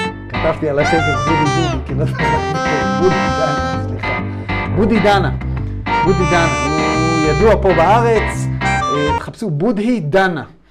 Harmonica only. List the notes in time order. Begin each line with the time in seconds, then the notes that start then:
0.84 G5
1.00 F5
1.15 D5
1.30 A#4
1.45 G4
2.23 A#4
2.38 G4
2.54 C4
3.01 C4
5.91 A#4
6.06 G4
6.22 D4
6.68 G4
8.65 G5
8.82 D5
8.95 C5
9.11 A#4